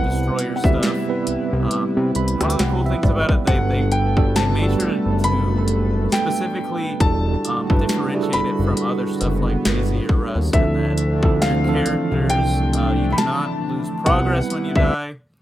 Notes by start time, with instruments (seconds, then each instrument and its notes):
Already playing: analog synth bass C2, analog synth pad C3 G3 E4 B4, tine electric piano G3 B3 C4 E4 B4, grand piano F#5
0.39 closed hi-hat
0.56 grand piano F#5
0.64 analog synth bass D2, tine electric piano G3 B3 C4 E4 G4, grand piano E5, kick
0.83 snare, closed hi-hat
1.08 tine electric piano G3 B3 C4 E4 B4
1.27 analog synth bass C2, closed hi-hat
1.53 analog synth bass C2
1.71 closed hi-hat
1.97 analog synth bass C3
2.15 analog synth bass C2, tine electric piano B5, closed hi-hat
2.28 closed hi-hat
2.41 analog synth bass D2, tine electric piano G5, cross-stick, closed hi-hat
2.50 closed hi-hat
2.59 analog synth bass C2, tine electric piano F#5, snare, closed hi-hat
2.86 tine electric piano E5
3.03 analog synth bass G#1, tine electric piano D5, kick
3.29 kick
3.47 analog synth bass G1, analog synth pad G3 A3 A4, tine electric piano G3 B3 D4 F#4 A4, grand piano F#5, kick, closed hi-hat
3.92 grand piano G5, closed hi-hat
4.17 tine electric piano G3 B3 D4 F#4 A4, kick, cross-stick
4.36 grand piano A5, snare, closed hi-hat
4.61 tine electric piano G3 A3 D4 F#4 A4
4.68 tine electric piano B3
4.80 analog synth bass F#1, closed hi-hat
5.05 analog synth bass F#1
5.24 grand piano B5, closed hi-hat
5.68 closed hi-hat
6.12 grand piano G5, snare, closed hi-hat
7.00 analog synth bass E1, analog synth pad D3 G3 F#4, tine electric piano G3 D4 E4 F#4 A4, grand piano A5, kick, closed hi-hat
7.45 closed hi-hat
7.70 analog synth bass G1, tine electric piano G3 D4 E4 F#4 B4, kick, cross-stick
7.89 snare, closed hi-hat
8.14 tine electric piano G3 D4 E4 F#4 G#4
8.23 tine electric piano A4
8.33 analog synth bass F#1, grand piano B5, closed hi-hat
8.59 analog synth bass F#1
8.77 analog synth pad B3, closed hi-hat
9.21 analog synth bass F#1, closed hi-hat
9.65 analog synth bass G1, snare, closed hi-hat
10.09 kick
10.35 analog synth bass D#2
10.53 analog synth bass D2, tine electric piano F3 C4 D4 E4 A4, analog synth pad A3 C4 D4, grand piano E5, kick, closed hi-hat
10.98 closed hi-hat
11.23 tine electric piano F3 C4 D4 E4 A4, kick, cross-stick
11.42 grand piano F5, snare, closed hi-hat
11.67 tine electric piano E3 F3 C4 D4 A4
11.86 analog synth bass C2, closed hi-hat
12.11 analog synth bass C2
12.30 analog synth pad D4, grand piano G5, closed hi-hat
12.73 closed hi-hat
13.12 grand piano B5
13.18 grand piano A5, snare, closed hi-hat
14.06 analog synth bass C2, analog synth pad C3 G3 E4 B4, tine electric piano G3 B3 C4 E4 B4, grand piano F#5, kick, closed hi-hat
14.50 closed hi-hat
14.76 analog synth bass D2, tine electric piano G3 B3 C4 E4 B4, grand piano E5, kick